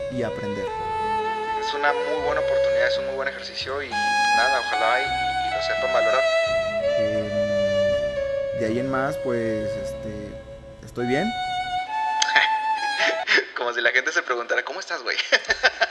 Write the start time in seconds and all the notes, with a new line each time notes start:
Already playing: C#5
0.25 B4
0.67 A4
1.88 B4
2.30 C#5
3.93 G#5
4.73 F#5
5.52 E5
6.82 D5
7.26 D5
8.16 C#5
11.01 F#5
11.90 A5
12.78 G#5
13.00 E5
13.19 F#5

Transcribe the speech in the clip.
y aprender. Es una muy buena oportunidad, es un muy buen ejercicio y nada, ojalá y, y, y lo sepan valorar. Eh, de ahí en más, pues, este, estoy bien. Como si la gente se preguntara, ¿cómo estás, güey?